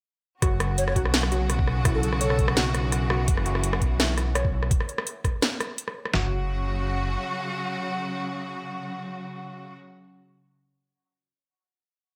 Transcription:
0.42 0.95 F#1 loud
0.42 4.67 C#3 medium
0.42 2.54 F#3 medium
0.42 4.67 F#4 medium
0.42 0.94 F#4 medium
0.42 kick loud
0.42 cross-stick medium
0.42 closed hi-hat medium
0.60 cross-stick medium
0.60 closed hi-hat soft
0.78 0.84 C#5 medium
0.78 closed hi-hat medium
0.87 0.93 C#5 medium
0.87 cross-stick medium
0.96 2.38 B1 medium
0.96 1.13 F#4 medium
0.96 kick medium
0.96 closed hi-hat soft
1.05 cross-stick medium
1.14 snare loud
1.14 closed hi-hat medium
1.23 cross-stick medium
1.32 1.49 F#4 medium
1.32 closed hi-hat soft
1.50 cross-stick medium
1.50 closed hi-hat medium
1.59 kick loud
1.67 cross-stick medium
1.85 2.02 E4 medium
1.85 kick loud
1.85 cross-stick medium
1.85 closed hi-hat medium
1.94 2.00 A4 medium
2.03 2.09 A4 medium
2.03 closed hi-hat soft
2.13 cross-stick soft
2.21 2.48 A4 loud
2.21 2.38 C#5 medium
2.21 closed hi-hat medium
2.30 cross-stick soft
2.39 3.27 B1 medium
2.39 kick medium
2.39 closed hi-hat soft
2.48 cross-stick medium
2.57 4.69 E3 medium
2.57 3.09 F#4 loud
2.57 snare loud
2.57 closed hi-hat medium
2.75 cross-stick medium
2.75 closed hi-hat soft
2.92 cross-stick medium
2.92 closed hi-hat medium
3.10 3.27 F#4 medium
3.10 cross-stick medium
3.28 3.81 F#1 loud
3.28 kick loud
3.28 closed hi-hat medium
3.37 cross-stick medium
3.46 3.63 F#4 medium
3.46 closed hi-hat soft
3.55 cross-stick medium
3.64 closed hi-hat medium
3.73 cross-stick medium
3.82 4.70 B1 medium
3.82 kick medium
3.82 closed hi-hat soft
4.00 4.17 E4 medium
4.00 cross-stick medium
4.00 snare loud
4.00 closed hi-hat medium
4.18 cross-stick medium
4.18 closed hi-hat soft
4.35 4.52 C#5 medium
4.35 cross-stick medium
4.35 closed hi-hat medium
4.45 kick loud
4.63 cross-stick soft
4.71 kick loud
4.71 closed hi-hat medium
4.80 cross-stick medium
4.89 closed hi-hat soft
4.98 cross-stick medium
5.07 closed hi-hat medium
5.24 kick medium
5.24 cross-stick soft
5.24 closed hi-hat soft
5.42 cross-stick medium
5.42 snare loud
5.42 closed hi-hat medium
5.60 cross-stick medium
5.60 closed hi-hat soft
5.78 closed hi-hat medium
5.88 cross-stick medium
6.05 cross-stick medium
6.14 7.17 F#1 loud
6.14 9.76 C#3 medium
6.14 9.76 F#3 medium
6.14 6.30 F#4 medium
6.14 9.76 F#4 medium
6.14 snare loud
6.14 floor tom loud

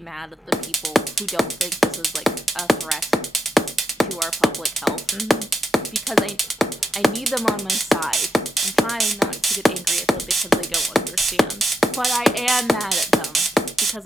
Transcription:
0.52 kick loud
0.52 closed hi-hat medium
0.63 closed hi-hat soft
0.74 closed hi-hat medium
0.85 closed hi-hat soft
0.96 kick loud
0.96 closed hi-hat medium
1.07 closed hi-hat soft
1.18 closed hi-hat medium
1.28 closed hi-hat soft
1.39 kick loud
1.39 closed hi-hat medium
1.50 closed hi-hat soft
1.61 closed hi-hat loud
1.72 closed hi-hat soft
1.83 kick loud
1.83 closed hi-hat medium
1.94 closed hi-hat soft
2.05 closed hi-hat medium
2.15 closed hi-hat soft
2.26 kick loud
2.26 closed hi-hat medium
2.37 closed hi-hat soft
2.48 closed hi-hat medium
2.59 closed hi-hat soft
2.70 kick loud
2.70 closed hi-hat medium
2.81 closed hi-hat soft
2.92 closed hi-hat medium
3.02 closed hi-hat soft
3.13 kick loud
3.13 closed hi-hat medium
3.24 closed hi-hat soft
3.35 closed hi-hat medium
3.46 closed hi-hat soft
3.57 kick loud
3.57 closed hi-hat medium
3.68 closed hi-hat soft
3.78 closed hi-hat medium
3.89 closed hi-hat soft
4.00 kick loud
4.00 closed hi-hat medium
4.11 closed hi-hat soft
4.22 closed hi-hat medium
4.33 closed hi-hat soft
4.44 kick loud
4.44 closed hi-hat medium
4.55 closed hi-hat soft
4.65 closed hi-hat medium
4.76 closed hi-hat soft
4.87 kick loud
4.87 closed hi-hat medium
4.98 closed hi-hat soft
5.09 closed hi-hat medium
5.20 closed hi-hat soft
5.31 kick loud
5.31 closed hi-hat medium
5.42 closed hi-hat soft
5.52 closed hi-hat medium
5.63 closed hi-hat soft
5.74 kick loud
5.74 closed hi-hat medium
5.85 closed hi-hat soft
5.96 closed hi-hat medium
6.07 closed hi-hat soft
6.18 kick loud
6.18 closed hi-hat medium
6.29 closed hi-hat soft
6.39 closed hi-hat medium
6.50 closed hi-hat soft
6.61 kick loud
6.61 closed hi-hat medium
6.72 closed hi-hat soft
6.83 closed hi-hat medium
6.94 closed hi-hat soft
7.05 kick loud
7.05 closed hi-hat medium
7.15 closed hi-hat soft
7.26 closed hi-hat medium
7.37 closed hi-hat soft
7.48 kick loud
7.48 closed hi-hat medium
7.59 closed hi-hat soft
7.70 open hi-hat loud
7.81 closed hi-hat soft
7.91 kick loud
7.91 closed hi-hat medium
8.02 closed hi-hat soft
8.13 open hi-hat loud
8.24 closed hi-hat soft
8.35 kick loud
8.35 closed hi-hat medium
8.46 closed hi-hat soft
8.57 open hi-hat loud
8.68 closed hi-hat soft
8.78 kick loud
8.78 closed hi-hat medium
8.89 closed hi-hat soft
9.00 open hi-hat loud
9.11 closed hi-hat soft
9.22 kick loud
9.22 closed hi-hat medium
9.33 closed hi-hat soft
9.44 open hi-hat loud
9.55 closed hi-hat soft
9.65 kick loud
9.65 closed hi-hat medium
9.76 closed hi-hat soft
9.87 open hi-hat loud
9.98 closed hi-hat soft
10.09 kick loud
10.09 closed hi-hat medium
10.20 closed hi-hat soft
10.31 open hi-hat loud
10.42 closed hi-hat soft
10.52 kick loud
10.52 closed hi-hat medium
10.63 closed hi-hat soft
10.74 open hi-hat loud
10.85 closed hi-hat soft
10.96 kick loud
10.96 closed hi-hat medium
11.07 closed hi-hat soft
11.18 open hi-hat loud
11.28 closed hi-hat soft
11.39 kick loud
11.39 closed hi-hat medium
11.50 closed hi-hat soft
11.61 open hi-hat loud
11.72 closed hi-hat soft
11.83 kick loud
11.83 closed hi-hat medium
11.94 closed hi-hat soft
12.05 open hi-hat loud
12.15 closed hi-hat soft
12.26 kick loud
12.26 closed hi-hat medium
12.37 closed hi-hat soft
12.48 open hi-hat loud
12.59 closed hi-hat soft
12.70 kick loud
12.70 closed hi-hat medium
12.81 closed hi-hat soft
12.92 open hi-hat loud
13.02 closed hi-hat soft
13.13 kick loud
13.13 closed hi-hat medium
13.24 closed hi-hat soft
13.35 open hi-hat loud
13.46 closed hi-hat soft
13.57 kick loud
13.57 closed hi-hat medium
13.68 closed hi-hat soft
13.78 open hi-hat loud
13.89 closed hi-hat soft

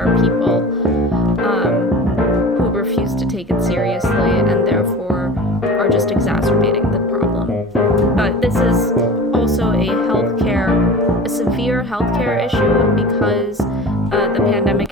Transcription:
0.05 0.25 A#1 loud
0.05 0.88 A#3 medium
0.05 0.88 D4 medium
0.05 0.88 A4 medium
0.05 0.88 C5 medium
0.46 0.55 A#2 medium
0.85 1.05 D2 loud
1.11 1.31 A#1 loud
1.38 2.00 A#3 medium
1.38 2.01 D4 medium
1.38 2.01 A4 medium
1.38 2.01 C5 medium
1.64 1.76 A#2 medium
1.91 2.02 C2 medium
2.06 2.15 B1 medium
2.17 2.37 A#1 medium
2.17 3.00 A#3 medium
2.17 3.00 D4 medium
2.17 3.00 A4 medium
2.17 3.00 C5 medium
2.59 2.68 A#1 medium
2.97 3.28 C2 loud
3.50 3.70 A#1 medium
3.50 3.65 A4 medium
3.50 3.65 D5 medium
3.66 3.77 C5 medium
3.66 3.77 F5 medium
3.77 3.88 A#2 loud
3.77 3.91 D5 medium
3.77 3.91 G5 medium
3.92 4.09 C5 soft
3.92 4.17 F5 medium
4.03 4.14 G#1 medium
4.03 4.89 A#3 medium
4.03 4.89 G4 medium
4.03 4.89 G#4 medium
4.03 4.11 A#4 medium
4.10 4.93 C5 loud
4.18 4.27 A1 medium
4.30 4.50 G#1 loud
4.71 4.80 G#2 medium
5.10 5.29 C2 loud
5.36 5.56 G#1 loud
5.62 6.25 A#3 medium
5.62 6.25 G4 medium
5.62 6.25 G#4 medium
5.62 6.25 D#5 medium
5.89 6.00 G#2 medium
6.16 6.27 C2 medium
6.31 6.39 A1 medium
6.42 6.62 G#1 loud
6.42 7.25 A#3 medium
6.42 7.25 G4 medium
6.42 7.25 G#4 medium
6.42 7.25 C5 medium
6.83 6.92 G#1 medium
7.22 7.42 A#1 medium
7.48 7.60 G#2 loud
7.75 7.86 G#2 loud
7.75 8.38 A#3 medium
7.75 8.38 G4 medium
7.75 8.38 G#4 medium
7.75 8.38 C5 medium
7.90 7.98 G#1 medium
8.01 8.13 C2 medium
8.16 8.25 A#1 medium
8.43 8.52 G#1 medium
8.55 8.75 A#1 loud
8.55 9.37 A#3 medium
8.55 9.37 D4 medium
8.55 9.37 A4 medium
8.55 9.37 C5 medium
8.96 9.05 A#2 medium
9.34 9.54 D2 loud
9.61 9.81 A#1 loud
9.87 10.50 A#3 medium
9.87 10.50 D4 medium
9.87 10.50 A4 medium
9.87 10.50 C5 medium
10.14 10.25 A#2 loud
10.40 10.52 C2 medium
10.55 10.64 B1 medium
10.67 10.87 A#1 medium
10.67 11.49 A#3 medium
10.67 11.49 D4 medium
10.67 11.50 A4 medium
10.67 11.50 D5 medium
11.08 11.17 A#1 medium
11.47 11.77 C2 loud
12.00 12.20 A#1 medium
12.00 12.14 F5 medium
12.00 12.14 A#5 medium
12.15 12.26 D5 medium
12.15 12.26 A5 medium
12.26 12.37 A#2 medium
12.26 12.41 D5 medium
12.26 12.41 G5 medium
12.42 12.52 C5 medium
12.42 12.67 F5 medium
12.53 12.64 G#1 medium
12.53 13.38 A#3 medium
12.53 13.39 G4 medium
12.53 13.39 G#4 medium
12.53 13.39 C5 loud
12.68 12.76 A1 medium
12.79 12.99 G#1 loud
13.21 13.30 G#2 medium
13.59 13.79 C2 medium
13.85 14.05 G#1 loud
14.12 14.75 A#3 medium
14.12 14.75 G4 medium
14.12 14.75 G#4 medium
14.12 14.75 C5 loud
14.39 14.50 G#2 loud
14.65 14.76 C2 medium
14.80 14.86 A1 medium

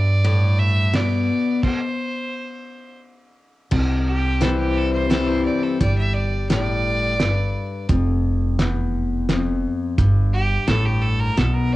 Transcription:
0.00 0.87 G2 medium
0.00 1.28 G2 loud
0.00 0.60 D5 loud
0.24 0.91 A2 medium
0.24 ride medium
0.59 0.96 E5 loud
0.94 1.60 B2 medium
0.94 1.62 D5 medium
0.94 snare medium
0.94 ride medium
1.63 2.98 C5 medium
1.63 kick medium
1.63 crash medium
3.71 5.46 C2 medium
3.71 5.04 C3 medium
3.71 kick loud
3.71 crash loud
4.06 4.43 G4 medium
4.41 5.07 E3 medium
4.41 5.08 G3 medium
4.41 5.08 C4 medium
4.41 5.08 E4 medium
4.41 4.58 A4 medium
4.41 snare medium
4.41 closed hi-hat medium
4.59 4.78 G4 medium
4.77 4.92 A4 medium
4.93 5.12 C5 medium
5.10 5.77 E3 medium
5.10 5.77 G3 medium
5.10 5.77 C4 medium
5.10 5.77 E4 medium
5.10 5.29 A4 medium
5.10 snare medium
5.10 closed hi-hat medium
5.28 5.44 C5 medium
5.45 5.65 D5 medium
5.63 5.80 A4 medium
5.81 7.55 G1 medium
5.81 7.13 G3 medium
5.81 5.97 D5 medium
5.81 kick medium
5.81 closed hi-hat soft
5.98 6.15 E5 medium
6.14 6.49 D5 medium
6.49 7.16 A2 medium
6.49 7.85 D5 loud
6.49 snare medium
6.49 closed hi-hat medium
7.20 7.86 G2 medium
7.20 snare medium
7.20 closed hi-hat medium
7.89 9.63 F1 medium
7.89 8.59 F2 medium
7.89 kick loud
7.89 closed hi-hat medium
8.59 9.25 E2 medium
8.59 snare medium
8.59 closed hi-hat medium
9.29 9.95 F2 medium
9.29 snare medium
9.29 closed hi-hat medium
9.98 10.56 G1 medium
9.98 11.31 G2 medium
9.98 kick loud
9.98 closed hi-hat medium
10.33 10.69 G4 loud
10.67 11.27 A1 medium
10.67 11.34 A2 medium
10.67 10.87 A4 loud
10.67 snare medium
10.67 closed hi-hat medium
10.85 11.03 G4 medium
11.01 11.21 A4 medium
11.20 11.38 A#4 medium
11.37 11.76 B1 medium
11.37 11.76 B2 medium
11.37 11.56 A4 medium
11.37 snare medium
11.37 closed hi-hat medium
11.55 11.74 A#4 medium
11.72 11.76 D5 medium

